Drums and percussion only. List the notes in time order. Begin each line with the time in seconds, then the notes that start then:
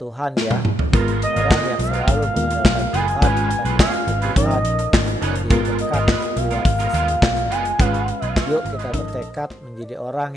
0.37 snare
0.51 high tom
0.65 mid tom
0.79 floor tom
0.93 kick, closed hi-hat
1.08 closed hi-hat
1.22 closed hi-hat
1.36 closed hi-hat
1.51 kick, snare, clap
1.65 closed hi-hat
1.79 closed hi-hat
1.93 closed hi-hat
2.08 kick, closed hi-hat
2.22 closed hi-hat
2.36 closed hi-hat
2.50 closed hi-hat
2.65 kick, snare, clap
2.79 closed hi-hat
2.94 closed hi-hat
3.08 closed hi-hat
3.22 kick, closed hi-hat
3.37 closed hi-hat
3.51 closed hi-hat
3.65 closed hi-hat
3.79 kick, snare, clap
3.94 closed hi-hat
4.08 closed hi-hat
4.22 closed hi-hat
4.36 kick, closed hi-hat
4.51 closed hi-hat
4.65 closed hi-hat
4.79 closed hi-hat
4.93 kick, snare, clap
5.07 closed hi-hat
5.22 closed hi-hat
5.35 closed hi-hat
5.50 kick, closed hi-hat
5.65 closed hi-hat
5.79 closed hi-hat
5.94 closed hi-hat
6.08 kick, snare, clap
6.22 closed hi-hat
6.37 closed hi-hat
6.51 closed hi-hat
6.65 kick, closed hi-hat
6.80 closed hi-hat
6.94 closed hi-hat
7.08 closed hi-hat
7.22 kick, snare, clap
7.37 closed hi-hat
7.52 closed hi-hat
7.65 closed hi-hat
7.80 kick, closed hi-hat
7.94 closed hi-hat
8.08 closed hi-hat
8.22 closed hi-hat
8.36 kick, snare, clap
8.51 closed hi-hat
8.66 closed hi-hat
8.79 closed hi-hat
8.94 kick, closed hi-hat
9.08 closed hi-hat
9.22 closed hi-hat
9.36 closed hi-hat
9.50 kick, snare, clap
9.64 closed hi-hat
9.79 open hi-hat
9.93 closed hi-hat